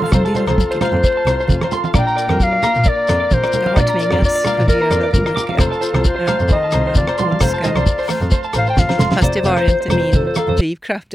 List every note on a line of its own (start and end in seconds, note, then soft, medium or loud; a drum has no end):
0.00 0.11 F2 medium
0.00 0.10 A3 medium
0.00 0.11 C4 medium
0.00 0.36 F4 medium
0.00 0.10 A4 medium
0.00 0.47 A4 medium
0.00 5.55 F5 medium
0.00 0.10 F5 medium
0.00 1.92 A5 medium
0.00 1.92 C6 medium
0.00 high conga medium
0.12 0.21 F1 loud
0.12 0.57 C4 medium
0.12 0.22 C5 medium
0.12 muted nylon-string guitar stroke medium
0.12 kick medium
0.12 cross-stick medium
0.12 low conga medium
0.12 low agogo medium
0.12 shekere medium
0.25 0.32 A5 medium
0.25 shekere soft
0.35 1.50 F4 medium
0.35 0.44 C5 medium
0.35 closed hi-hat soft
0.35 low conga medium
0.35 shekere medium
0.47 0.55 C2 medium
0.47 0.79 A4 medium
0.47 0.55 C5 medium
0.47 cross-stick medium
0.47 high conga medium
0.47 low agogo medium
0.47 shekere soft
0.58 1.92 C4 medium
0.58 kick medium
0.58 shekere medium
0.71 0.78 C5 medium
0.71 shekere soft
0.81 1.93 A3 medium
0.81 1.68 C5 medium
0.81 0.90 F5 medium
0.81 cross-stick medium
0.81 closed hi-hat soft
0.81 high conga medium
0.81 low conga medium
0.81 low agogo medium
0.92 1.00 F2 medium
1.04 1.72 A4 medium
1.04 1.13 C5 medium
1.04 kick medium
1.04 shekere medium
1.17 1.24 A5 medium
1.26 1.34 C2 medium
1.26 1.36 C5 medium
1.26 cross-stick medium
1.26 closed hi-hat soft
1.26 low agogo medium
1.26 shekere medium
1.40 1.47 C5 medium
1.40 shekere soft
1.49 1.57 F1 medium
1.49 1.95 F2 medium
1.49 3.32 F4 medium
1.49 kick medium
1.49 high conga medium
1.49 shekere medium
1.61 1.70 C5 medium
1.61 cross-stick medium
1.61 high conga medium
1.61 low agogo medium
1.72 1.93 A4 medium
1.72 1.81 C6 medium
1.72 closed hi-hat soft
1.72 low conga medium
1.72 shekere medium
1.84 1.92 F5 medium
1.84 high conga medium
1.84 shekere soft
1.94 2.02 A#1 medium
1.94 3.31 A#2 medium
1.94 2.40 D4 medium
1.94 2.03 D5 medium
1.94 2.44 G5 loud
1.94 5.56 A#5 medium
1.94 5.55 D6 medium
1.94 kick loud
1.94 cross-stick medium
1.94 low conga medium
1.94 low agogo medium
1.94 shekere medium
2.07 2.14 A#5 medium
2.07 shekere soft
2.17 2.86 A#4 medium
2.17 2.25 D5 medium
2.17 closed hi-hat soft
2.17 shekere medium
2.29 2.37 F2 medium
2.29 2.37 A#4 medium
2.29 cross-stick medium
2.29 high conga medium
2.29 low agogo medium
2.40 3.74 D4 medium
2.40 2.90 F5 loud
2.40 kick medium
2.40 shekere medium
2.53 muted clean electric guitar stroke medium
2.62 3.74 A#3 medium
2.62 2.72 A#5 medium
2.62 cross-stick medium
2.62 closed hi-hat soft
2.62 low conga medium
2.62 low agogo medium
2.62 shekere medium
2.75 2.83 A#2 medium
2.75 shekere soft
2.84 3.52 A#4 medium
2.84 2.94 D5 medium
2.84 kick medium
2.84 shekere medium
2.88 3.35 D5 loud
3.08 3.17 F2 medium
3.08 muted clean electric guitar stroke medium
3.08 cross-stick medium
3.08 closed hi-hat medium
3.08 low agogo medium
3.08 shekere medium
3.20 3.28 D5 medium
3.31 3.40 A#1 medium
3.31 3.77 F2 medium
3.31 4.71 F4 medium
3.31 3.78 C5 medium
3.31 kick medium
3.31 high conga medium
3.31 shekere medium
3.43 3.51 D5 medium
3.43 cross-stick medium
3.43 low agogo medium
3.43 shekere soft
3.53 3.74 A#4 medium
3.53 closed hi-hat soft
3.53 low conga medium
3.53 shekere medium
3.66 3.74 F5 medium
3.66 high conga medium
3.76 3.84 A#1 medium
3.76 5.13 A#2 medium
3.76 4.22 D4 medium
3.76 3.86 D5 medium
3.76 4.21 D5 medium
3.76 kick medium
3.76 cross-stick medium
3.76 low conga medium
3.76 low agogo medium
3.76 shekere medium
3.89 3.96 A#5 medium
3.89 shekere soft
3.99 5.57 A#4 medium
3.99 4.09 D5 medium
3.99 closed hi-hat medium
3.99 shekere medium
4.11 4.20 F2 medium
4.11 4.19 D5 medium
4.11 cross-stick medium
4.11 high conga medium
4.11 low agogo medium
4.22 5.57 D4 medium
4.22 4.66 D5 loud
4.22 kick medium
4.22 shekere medium
4.36 4.42 D5 medium
4.45 5.57 A#3 medium
4.45 4.55 F5 medium
4.45 cross-stick medium
4.45 closed hi-hat soft
4.45 low conga medium
4.45 low agogo medium
4.45 shekere medium
4.58 4.66 A#2 medium
4.58 shekere soft
4.68 5.15 F4 medium
4.68 5.11 A#4 loud
4.68 4.77 D5 medium
4.68 kick medium
4.68 shekere medium
4.82 4.88 A#5 medium
4.91 4.99 F2 medium
4.91 4.99 D5 medium
4.91 cross-stick medium
4.91 closed hi-hat soft
4.91 low agogo medium
4.91 shekere medium
5.03 5.10 D5 medium
5.13 5.22 G1 medium
5.13 5.58 F2 medium
5.13 5.36 F4 medium
5.13 5.46 A#4 medium
5.13 kick medium
5.13 high conga medium
5.13 shekere loud
5.26 muted clean electric guitar stroke medium
5.26 cross-stick medium
5.26 low agogo medium
5.26 shekere soft
5.36 5.81 F4 medium
5.36 5.44 D6 medium
5.36 closed hi-hat soft
5.36 low conga medium
5.36 shekere medium
5.49 5.56 F5 medium
5.49 high conga medium
5.58 5.67 F1 loud
5.58 6.94 F2 medium
5.58 6.04 C4 medium
5.58 6.08 A4 medium
5.58 5.68 C5 medium
5.58 9.20 F5 medium
5.58 9.20 A5 medium
5.58 9.20 C6 medium
5.58 kick medium
5.58 cross-stick medium
5.58 low conga medium
5.58 low agogo medium
5.58 shekere loud
5.72 5.79 A5 medium
5.72 shekere soft
5.81 6.95 F4 medium
5.81 5.90 C5 medium
5.81 closed hi-hat soft
5.81 shekere medium
5.94 6.02 C2 loud
5.94 6.01 C5 medium
5.94 cross-stick medium
5.94 high conga medium
5.94 low agogo medium
6.04 7.40 C4 medium
6.04 6.51 C5 medium
6.04 kick medium
6.04 shekere loud
6.16 6.23 C5 medium
6.26 8.07 A3 medium
6.26 6.36 F5 medium
6.26 cross-stick medium
6.26 closed hi-hat soft
6.26 low conga medium
6.26 low agogo medium
6.26 shekere medium
6.40 6.48 F2 medium
6.40 shekere soft
6.48 7.16 A4 medium
6.48 6.58 C5 medium
6.48 6.93 D#5 loud
6.48 kick medium
6.48 shekere loud
6.64 6.71 A5 medium
6.72 6.83 C2 loud
6.72 6.82 C5 medium
6.72 cross-stick medium
6.72 closed hi-hat medium
6.72 low agogo medium
6.72 shekere medium
6.87 6.94 C5 medium
6.94 7.04 F1 medium
6.94 7.38 F2 medium
6.94 8.76 F4 medium
6.94 7.44 D5 medium
6.94 kick medium
6.94 high conga medium
6.94 shekere loud
7.07 7.15 C5 medium
7.07 cross-stick medium
7.07 low agogo medium
7.07 shekere soft
7.17 7.62 A4 medium
7.17 7.27 C6 medium
7.17 closed hi-hat medium
7.17 low conga medium
7.17 shekere medium
7.31 7.38 F5 medium
7.31 high conga medium
7.39 7.49 F1 loud
7.39 7.50 C5 medium
7.39 7.63 C5 medium
7.39 muted nylon-string guitar stroke medium
7.39 kick medium
7.39 cross-stick medium
7.39 low agogo medium
7.39 shekere loud
7.43 low conga medium
7.54 7.61 A5 medium
7.54 shekere soft
7.63 8.29 A4 medium
7.63 7.72 C5 medium
7.63 7.79 D#5 medium
7.63 closed hi-hat medium
7.63 low conga medium
7.63 shekere medium
7.76 7.84 C2 medium
7.76 7.83 C5 medium
7.76 8.10 D5 medium
7.76 cross-stick medium
7.76 high conga medium
7.76 low agogo medium
7.76 shekere soft
7.86 9.20 C4 medium
7.86 kick medium
7.86 shekere loud
7.99 8.06 C5 medium
7.99 shekere soft
8.08 9.20 A3 medium
8.08 8.21 C5 medium
8.08 muted clean electric guitar stroke medium
8.08 cross-stick medium
8.08 closed hi-hat soft
8.08 high conga medium
8.08 low agogo medium
8.08 shekere medium
8.21 8.29 F2 medium
8.21 shekere soft
8.30 8.40 C5 medium
8.30 muted nylon-string guitar stroke medium
8.30 kick medium
8.30 shekere loud
8.43 8.52 A5 medium
8.43 shekere soft
8.53 8.62 A1 loud
8.53 8.64 C5 medium
8.53 cross-stick medium
8.53 closed hi-hat medium
8.53 low agogo medium
8.53 shekere medium
8.58 8.68 F5 medium
8.66 8.75 C5 medium
8.66 8.81 G5 loud
8.66 shekere soft
8.76 8.85 G1 medium
8.76 9.20 F2 medium
8.76 9.20 F4 medium
8.76 9.13 F5 medium
8.76 kick medium
8.76 snare soft
8.76 high conga medium
8.76 shekere loud
8.89 8.96 C5 medium
8.89 snare medium
8.89 high conga medium
8.89 low agogo medium
8.89 shekere soft
8.98 9.08 F1 medium
8.98 9.19 A4 medium
8.98 9.08 C6 medium
8.98 snare medium
8.98 low conga medium
8.98 shekere medium
9.11 9.19 F5 medium
9.11 snare medium
9.11 low conga medium
9.11 shekere soft
9.21 9.31 F1 medium
9.21 10.34 F2 medium
9.21 9.88 A3 medium
9.21 9.44 C4 medium
9.21 9.67 F4 medium
9.21 9.32 C5 medium
9.21 10.61 C5 medium
9.21 9.38 D5 medium
9.21 kick medium
9.21 cross-stick medium
9.21 low conga medium
9.21 low agogo medium
9.21 shekere loud
9.37 9.43 C5 medium
9.37 9.48 D5 medium
9.44 9.52 F1 medium
9.44 10.35 C4 medium
9.44 9.91 C5 medium
9.44 9.54 F5 medium
9.44 closed hi-hat soft
9.44 shekere medium
9.57 9.65 C5 medium
9.57 cross-stick medium
9.57 low agogo medium
9.67 9.90 F4 medium
9.67 9.77 C5 medium
9.67 kick medium
9.67 shekere medium
9.81 9.88 C5 medium
9.89 9.97 F1 loud
9.89 10.61 A3 medium
9.89 10.12 F4 medium
9.89 9.99 C5 medium
9.89 10.17 C5 medium
9.89 cross-stick medium
9.89 closed hi-hat soft
9.89 high conga medium
9.89 low conga medium
9.89 low agogo medium
9.89 shekere medium
10.01 10.09 C5 medium
10.13 10.22 F1 loud
10.13 10.60 F4 medium
10.13 10.37 A4 medium
10.13 10.22 C5 medium
10.13 kick medium
10.13 high conga medium
10.13 shekere medium
10.27 10.34 C5 medium
10.35 10.61 F2 medium
10.35 10.61 C4 medium
10.35 10.61 A4 medium
10.35 10.45 F5 medium
10.35 cross-stick medium
10.35 closed hi-hat medium
10.35 high conga medium
10.35 low agogo medium
10.35 shekere medium
10.48 10.56 F2 medium
10.48 10.56 C5 medium
10.48 high conga medium
10.58 shekere loud